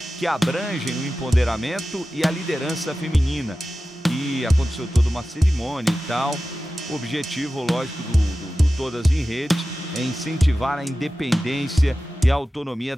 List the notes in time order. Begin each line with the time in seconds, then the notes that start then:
0.42 snare, ride, tambourine
0.87 ride
1.32 kick, ride
1.79 ride
2.24 snare, ride, tambourine
2.69 ride
3.14 kick, ride
3.61 ride
4.05 snare, ride, tambourine
4.50 kick, ride
4.96 kick, ride
5.42 kick, ride
5.87 snare, ride, tambourine
6.33 ride
6.78 ride
7.24 ride
7.69 snare, ride, tambourine
8.14 kick, ride
8.59 kick, ride
9.05 kick, ride
9.50 snare, ride, tambourine
9.96 ride
10.41 kick, closed hi-hat
10.87 closed hi-hat
11.32 snare, closed hi-hat
11.77 kick, closed hi-hat
12.22 kick, closed hi-hat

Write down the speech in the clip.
que abrangem o empoderamento e a liderança feminina. E aconteceu toda uma cerimônia e tal. O objetivo, lógico, do, do, do, Todas em Rede é incentivar a independência e a autonomia